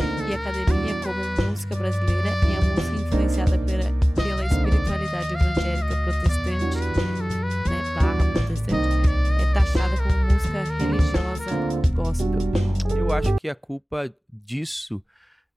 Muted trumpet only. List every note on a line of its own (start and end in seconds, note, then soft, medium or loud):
0.00 0.22 A#4 medium
0.20 0.37 A4 medium
0.36 0.72 A#4 medium
0.71 1.07 D5 loud
1.05 1.48 B4 loud
1.75 3.44 D5 loud
4.19 4.43 D#5 loud
4.42 4.66 F5 loud
4.65 4.91 D5 loud
4.89 5.37 D#5 loud
5.35 5.84 F5 loud
5.82 6.27 D#5 medium
6.29 6.53 D5 loud
6.51 6.74 C#5 medium
6.75 7.22 B4 medium
7.21 7.45 A4 medium
7.43 7.69 B4 medium
7.67 8.05 C#5 medium
8.03 8.46 D5 medium
8.73 9.09 D#5 medium
9.07 9.32 D5 medium
9.30 9.55 D#5 medium
9.53 9.76 D5 medium
9.76 10.01 C5 medium
9.99 10.25 A#4 medium
10.23 10.72 A4 medium
10.70 10.94 A#4 medium
10.93 11.17 D5 medium
11.15 11.38 A4 medium
11.39 11.71 A#4 medium